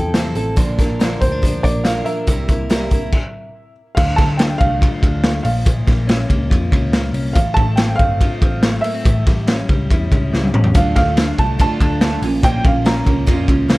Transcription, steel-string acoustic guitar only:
0.00 0.14 C4 soft
0.00 0.14 E4 soft
0.00 0.14 A4 medium
0.14 0.36 C3 medium
0.14 0.36 F3 medium
0.14 0.36 C4 medium
0.14 0.35 E4 medium
0.14 0.34 A4 medium
0.36 0.57 C4 soft
0.36 0.57 E4 medium
0.36 0.57 A4 medium
0.56 0.78 A#2 medium
0.56 0.78 D3 medium
0.56 0.78 F3 medium
0.56 0.78 A#3 medium
0.56 0.78 D4 medium
0.56 0.77 A#4 medium
0.78 1.00 F3 medium
0.78 1.00 A#3 medium
0.78 1.00 D4 medium
0.78 1.00 A#4 medium
1.00 1.21 A#2 medium
1.00 1.21 D3 medium
1.00 1.22 F3 medium
1.00 1.21 A#3 medium
1.00 1.21 D4 medium
1.00 1.20 A#4 medium
1.21 1.41 F3 soft
1.21 1.41 A#3 soft
1.21 1.42 D4 soft
1.21 1.43 A#4 soft
1.42 1.64 F3 medium
1.42 1.63 A#3 medium
1.42 1.63 D4 medium
1.42 1.62 A#4 medium
1.63 1.84 F3 soft
1.63 1.85 A#3 soft
1.63 1.85 D4 medium
1.63 1.85 A#4 medium
1.85 2.06 A#2 medium
1.85 2.06 D3 medium
1.85 2.06 F3 medium
1.85 2.06 A#3 medium
1.85 2.05 D4 medium
1.85 2.04 A#4 medium
2.06 2.27 F3 soft
2.06 2.27 A#3 soft
2.06 2.28 D4 soft
2.06 2.27 A#4 medium
2.27 2.49 C3 medium
2.27 2.49 G3 medium
2.27 2.49 A#3 medium
2.27 2.47 E4 medium
2.27 2.47 A#4 medium
2.48 2.69 A#3 soft
2.48 2.69 E4 soft
2.48 2.69 A#4 soft
2.70 2.91 C3 medium
2.70 2.91 G3 medium
2.70 2.91 A#3 medium
2.70 2.91 E4 medium
2.70 2.90 A#4 loud
2.91 3.14 A#3 soft
2.91 3.13 E4 medium
2.91 3.13 A#4 soft
10.74 10.95 D3 medium
10.74 10.96 A3 medium
10.74 10.96 D4 medium
10.74 10.95 F4 medium
10.96 11.17 A3 soft
10.96 11.17 D4 soft
10.96 11.17 F4 medium
11.18 11.38 D3 medium
11.18 11.39 A3 medium
11.18 11.38 D4 medium
11.18 11.37 F4 medium
11.39 11.59 A3 soft
11.39 11.59 D4 medium
11.39 11.59 F4 medium
11.59 11.80 D3 medium
11.59 11.80 A3 medium
11.59 11.81 D4 loud
11.59 11.80 F4 loud
11.81 12.02 A3 medium
11.81 12.02 D4 medium
11.81 12.02 F4 medium
12.02 12.22 D3 medium
12.02 12.23 A3 medium
12.02 12.23 D4 medium
12.02 12.22 F4 medium
12.24 12.43 A#3 soft
12.24 12.43 C#4 medium
12.24 12.44 F4 medium
12.43 12.64 A#2 medium
12.43 12.65 F3 medium
12.43 12.65 A#3 medium
12.43 12.65 C#4 medium
12.43 12.64 F4 medium
12.65 12.85 A#3 soft
12.65 12.85 C#4 soft
12.65 12.86 F4 medium
12.85 13.06 F3 medium
12.85 13.07 A#3 medium
12.85 13.05 C#4 medium
12.85 13.05 F4 medium
13.06 13.26 A#3 soft
13.06 13.26 C#4 medium
13.06 13.27 F4 medium
13.26 13.48 A#2 medium
13.26 13.48 F3 loud
13.26 13.48 A#3 medium
13.26 13.48 C#4 loud
13.26 13.47 F4 loud
13.48 13.68 A#3 soft
13.48 13.69 C#4 medium
13.48 13.69 F4 medium
13.69 13.78 F3 medium
13.69 13.78 A#3 medium
13.69 13.78 C#4 medium
13.69 13.78 F4 medium

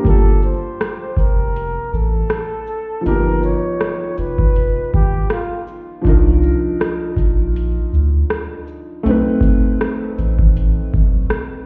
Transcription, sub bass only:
0.05 0.54 G1 loud
1.17 1.79 F1 medium
1.93 2.24 A1 medium
3.06 3.54 G1 loud
4.18 4.79 F1 medium
4.94 5.24 G#1 loud
6.05 6.54 C2 loud
7.17 7.79 A#1 medium
7.93 8.24 D2 medium
9.05 9.54 B1 loud
10.18 10.79 A1 loud
10.94 11.24 B1 loud

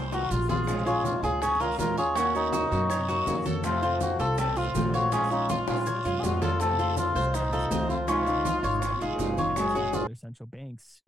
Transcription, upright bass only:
0.00 0.26 C2 medium
0.31 1.17 A#1 medium
1.23 1.75 C#2 medium
1.78 2.65 D#2 medium
2.71 3.23 F#2 medium
3.27 4.14 F2 medium
4.19 4.71 C2 medium
4.74 5.62 A#1 medium
5.68 6.02 A#2 medium
6.05 6.22 F#2 medium
6.23 7.10 F2 medium
7.15 7.67 C2 medium
7.71 8.58 C#2 medium
8.63 8.98 G#1 medium
9.00 9.18 G#1 medium
9.19 10.06 F#1 medium

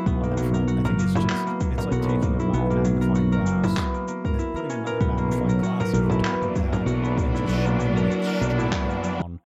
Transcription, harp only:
0.00 0.11 F#3 medium
0.00 0.13 A#3 medium
0.00 1.16 E4 medium
0.00 0.67 F#4 medium
0.07 0.29 B3 medium
0.23 0.98 A#3 medium
0.37 1.60 F#3 medium
0.54 0.85 A#4 medium
0.68 1.91 F#4 medium
0.85 1.36 A#4 loud
0.99 1.36 A#3 medium
1.16 2.39 E4 medium
1.30 1.53 B3 loud
1.47 2.15 A#3 medium
1.61 2.83 F#3 medium
1.78 2.15 A#4 medium
1.92 3.15 F#4 medium
2.09 2.29 B3 medium
2.23 2.59 A#3 medium
2.40 3.63 E4 medium
2.53 2.76 B3 medium
2.70 3.46 A#3 medium
2.84 5.06 F#3 medium
3.01 3.32 A#4 medium
3.15 5.59 F#4 medium
3.32 3.83 A#4 medium
3.46 3.83 A#3 medium
3.63 4.39 E4 medium
3.77 4.00 B3 medium
3.94 4.08 A#3 medium
4.08 5.07 A#3 medium
4.25 4.56 A#4 medium
4.39 6.10 E4 medium
4.56 4.87 A#4 medium
4.70 7.60 C#4 medium
4.87 5.07 A#4 medium
5.01 5.24 B3 medium
5.18 5.94 A#3 medium
5.32 6.54 F#3 medium
5.49 5.79 A#4 medium
5.63 6.86 F#4 medium
5.80 6.31 A#4 medium
5.94 6.31 A#3 medium
6.10 7.34 E4 medium
6.25 6.47 B3 medium
6.41 7.09 A#3 medium
6.56 7.78 F#3 medium
6.72 7.09 A#4 medium
6.86 8.09 F#4 medium
7.03 7.23 B3 medium
7.17 7.54 A#3 medium
7.34 8.57 E4 medium
7.48 7.71 B3 medium
7.65 8.40 A#3 medium
7.79 9.01 F#3 medium
7.96 8.26 A#4 medium
8.10 9.22 F#4 medium
8.26 8.78 A#4 medium
8.41 8.78 A#3 medium
8.58 9.22 E4 medium
8.72 8.94 B3 loud
8.88 9.22 A#3 medium
9.03 9.22 F#3 medium

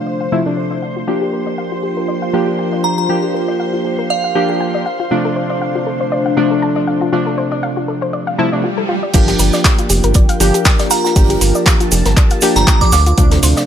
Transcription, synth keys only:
0.00 0.29 C3 medium
0.00 0.29 F3 medium
0.00 0.29 A3 medium
0.00 0.29 D4 medium
0.32 0.43 C3 medium
0.32 0.43 F3 medium
0.32 0.43 A3 medium
0.32 0.43 E4 medium
0.46 1.05 C3 medium
0.46 1.05 F3 medium
0.46 1.05 A3 medium
0.46 1.05 D4 medium
1.07 2.31 F3 medium
1.07 2.31 A#3 medium
1.07 2.31 D4 medium
1.07 2.31 G4 medium
2.33 3.06 F3 medium
2.33 3.06 A#3 medium
2.33 3.07 D4 medium
2.33 3.07 G4 medium
3.09 4.32 F3 medium
3.09 4.33 A#3 medium
3.09 4.33 D4 medium
3.09 4.33 G4 medium
4.35 4.84 F3 medium
4.35 4.84 A#3 medium
4.35 4.84 D4 medium
4.35 4.84 G4 medium
5.11 6.34 C3 medium
5.11 6.34 F3 medium
5.11 6.34 A3 medium
5.11 6.34 D4 medium
6.37 7.10 C3 medium
6.37 7.10 F3 medium
6.37 7.10 A3 medium
6.37 7.10 D4 medium
7.12 8.36 C3 medium
7.12 8.36 F3 medium
7.12 8.36 A3 medium
7.12 8.36 D4 medium
8.38 8.49 C3 medium
8.38 8.49 F3 medium
8.38 8.49 A3 medium
8.38 8.49 E4 loud
8.52 8.64 C3 medium
8.52 8.64 F3 medium
8.52 8.64 A3 medium
8.52 8.64 D4 medium
9.14 10.37 F3 medium
9.14 10.38 A#3 medium
9.14 10.38 D4 medium
9.14 10.38 G4 medium
10.40 11.13 F3 medium
10.40 11.13 A#3 medium
10.40 11.13 D4 medium
10.40 11.13 G4 loud
11.16 12.39 F3 medium
11.16 12.39 A#3 medium
11.16 12.39 D4 medium
11.16 12.40 G4 medium
12.42 12.91 F3 loud
12.42 12.91 A#3 medium
12.42 12.91 D4 medium
12.42 12.91 G4 loud
13.18 13.66 C3 medium
13.18 13.66 F3 medium
13.18 13.66 A3 medium
13.18 13.66 D4 medium

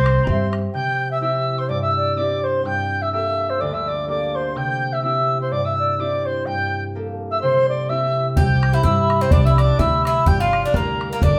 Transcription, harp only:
0.00 1.13 A#3 medium
0.00 1.21 C4 medium
0.00 0.25 G4 soft
0.00 0.51 A#4 soft
0.00 0.27 C5 medium
0.00 0.24 D5 medium
0.00 0.28 E5 medium
0.25 1.22 G4 soft
0.25 2.25 C5 soft
0.25 2.01 E5 medium
0.74 1.74 C3 medium
1.21 2.16 C4 soft
1.21 2.17 E4 soft
1.21 2.17 G4 medium
1.69 2.64 G2 medium
2.17 5.02 C4 soft
2.17 4.79 E4 soft
2.17 3.13 G4 soft
2.65 3.65 G2 medium
3.12 4.07 A#3 soft
3.12 4.08 G4 soft
3.12 4.08 A4 soft
3.61 4.61 D2 medium
4.08 6.95 A#3 soft
4.08 5.05 G4 soft
4.08 6.28 A4 soft
4.55 5.56 C3 medium
5.02 5.98 C4 soft
5.02 5.99 E4 soft
5.02 5.99 G4 soft
5.51 6.46 G2 medium
5.99 7.89 C4 soft
5.99 7.90 E4 soft
5.99 6.95 G4 soft
6.47 7.47 G2 medium
6.95 10.17 A#3 soft
6.95 7.90 G4 soft
6.95 9.16 A4 medium
7.43 8.36 C3 medium
7.89 8.84 C4 soft
7.89 8.84 E4 soft
7.89 8.85 G4 medium
8.37 10.32 C3 medium
8.84 9.79 C4 soft
8.84 9.80 E4 soft
8.84 9.80 G4 medium
9.33 10.26 G3 medium
9.79 11.38 C4 medium
9.79 11.38 E4 soft
9.79 10.74 G4 medium
10.27 11.27 G3 medium
10.74 11.38 G4 soft
10.74 11.38 A#4 medium
11.22 11.38 D3 medium

